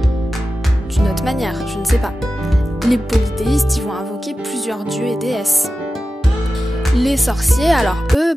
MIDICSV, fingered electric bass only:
0, 0, Header, 1, 2, 480
1, 0, Start_track
1, 0, Tempo, 621118
1, 987, Time_signature, 4, 2, 24, 8
1, 6296, End_track
2, 0, Start_track
2, 0, Title_t, "Fingered electric bass"
2, 0, Program_c, 0, 33
2, 29, Note_on_c, 0, 33, 95
2, 717, Note_off_c, 0, 33, 0
2, 747, Note_on_c, 0, 31, 97
2, 1676, Note_off_c, 0, 31, 0
2, 1707, Note_on_c, 0, 31, 93
2, 1928, Note_off_c, 0, 31, 0
2, 1948, Note_on_c, 0, 31, 95
2, 2396, Note_off_c, 0, 31, 0
2, 2428, Note_on_c, 0, 31, 95
2, 2648, Note_off_c, 0, 31, 0
2, 2667, Note_on_c, 0, 36, 81
2, 2887, Note_off_c, 0, 36, 0
2, 4823, Note_on_c, 0, 33, 100
2, 5513, Note_off_c, 0, 33, 0
2, 5545, Note_on_c, 0, 33, 103
2, 5765, Note_off_c, 0, 33, 0
2, 5785, Note_on_c, 0, 33, 107
2, 6234, Note_off_c, 0, 33, 0
2, 6267, Note_on_c, 0, 33, 93
2, 6296, Note_off_c, 0, 33, 0
2, 6296, End_track
0, 0, End_of_file